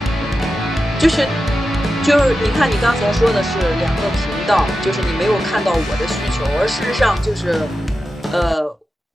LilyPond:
<<
  \new Staff \with { instrumentName = "Lead electric guitar" } { \time 4/4 \key d \lydian \tempo 4 = 169 <cis' cis''>8 r8 <fis' fis''>4 <e' e''>4 <e' e''>8 <d' d''>8 | <cis' cis''>8 <cis' cis''>8 <cis' cis''>4. <b b'>8 <a a'>8 <b b'>8~ | <b b'>8 r8 <fis' fis''>4 <e' e''>4 <e' e''>8 <d' d''>8 | <d' d''>8 <e' e''>8 <fis' fis''>2~ <fis' fis''>8 r8 |
r1 | r1 | }
  \new Staff \with { instrumentName = "Overdriven electric guitar" } { \time 4/4 \key d \lydian <a, e a cis' e'>2~ <a, e a cis' e'>8 <a, e a cis' e'>8 <a, e a cis' e'>4 | <a, e a cis' e'>2~ <a, e a cis' e'>8 <a, e a cis' e'>8 <a, e a cis' e'>8 <e gis b e'>8~ | <e gis b e'>2 <e gis b e'>8 <e gis b e'>4 <d fis a d'>8~ | <d fis a d'>2 <d fis a d'>8 <d fis a d'>4 r8 |
r1 | r1 | }
  \new Staff \with { instrumentName = "Overdriven electric guitar" } { \clef bass \time 4/4 \key d \lydian <a, e a>8 <a, e a>8 <a, e a>8 <a, e a>8 <a, e a>8 <a, e a>8 <a, e a>8 <a, e a>8 | <a, e a>8 <a, e a>8 <a, e a>8 <a, e a>8 <a, e a>8 <a, e a>8 <a, e a>8 <e, b, e>8 | <e, b, e>8 <e, b, e>8 <e, b, e>8 <e, b, e>8 <e, b, e>8 <e, b, e>8 <e, b, e>8 <d a d'>8 | <d a d'>8 <d a d'>8 <d a d'>8 <d a d'>8 <d a d'>8 <d a d'>8 <d a d'>8 <d a d'>8 |
<d a d'>8 <d a d'>8 <d a d'>8 <d a d'>8 <d a d'>8 <d a d'>8 <d a d'>8 <d a d'>8 | r1 | }
  \new Staff \with { instrumentName = "Overdriven electric guitar" } { \clef bass \time 4/4 \key d \lydian <a, e a>8 <a, e a>8 <a, e a>8 <a, e a>8 <a, e a>8 <a, e a>8 <a, e a>8 <a, e a>8 | <a, e a>8 <a, e a>8 <a, e a>8 <a, e a>8 <a, e a>8 <a, e a>8 <a, e a>8 <e, b, e>8 | <e, b, e>8 <e, b, e>8 <e, b, e>8 <e, b, e>8 <e, b, e>8 <e, b, e>8 <e, b, e>8 <d a d'>8 | <d a d'>8 <d a d'>8 <d a d'>8 <d a d'>8 <d a d'>8 <d a d'>8 <d a d'>8 <d a d'>8 |
<d a d'>8 <d a d'>8 <d a d'>8 <d a d'>8 <d a d'>8 <d a d'>8 <d a d'>8 <d a d'>8 | r1 | }
  \new Staff \with { instrumentName = "Picked electric bass" } { \clef bass \time 4/4 \key d \lydian a,,8 d,8 e,8 a,,8 a,,8 a,,8 a,,8 a,,8 | a,,8 a,,8 a,,8 fis,8 a,,8 fis,8 a,,8 e,,8 | e,,8 a,,8 b,,8 e,,8 e,,8 e,,8 e,,8 d,8 | d,8 d,8 d,8 b,8 d,8 b,8 d,8 d,8 |
d,4 b,,8 b,8 d,8 d,8 d,8 gis,,8 | a,,8 a,,8 a,,8 a,,8 d,8 d,8 d8 d,8 | }
  \new DrumStaff \with { instrumentName = "Drums" } \drummode { \time 4/4 <cymc bd>8. bd16 <cymc sn>4 <cymc bd>8. bd16 <cymc sn>4 | <cymc bd>8. bd16 <cymc sn>4 <cymc bd>8. bd16 <cymc sn>8 <cymc bd>8 | cymc8. bd16 <cymc sn>4 <cymc bd>8. bd16 <cymc sn>8 bd8 | cymc8. bd16 <cymc sn>4 <bd sn>8 sn8 sn8 sn8 |
<cymc bd>8 bd8 <hho sn>8 bd8 <hho bd>4 <hho sn>8 bd8 | <cymc bd>8 hho8 <hho sn>8 hho8 <hho bd>8 hho8 <hho sn>8 <hho bd>8 | }
>>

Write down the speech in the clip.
就是，就是你看，你刚才说的是两个频道，就是你没有看到我的需求，而事实上就是，呃。